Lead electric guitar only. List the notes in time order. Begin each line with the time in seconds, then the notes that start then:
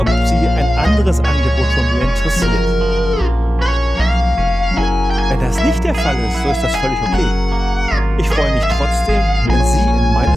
0.07 F5
0.85 D#5
1.25 C#5
2.42 A#4
3.62 C#5
4.00 F5
4.78 G#5
5.10 G5
5.19 G#5
5.58 E5
5.98 F#5
6.56 E5
6.75 G#5
7.06 G#5
7.15 F#5
8.32 D#5
8.63 E5
8.72 F5
9.50 G#5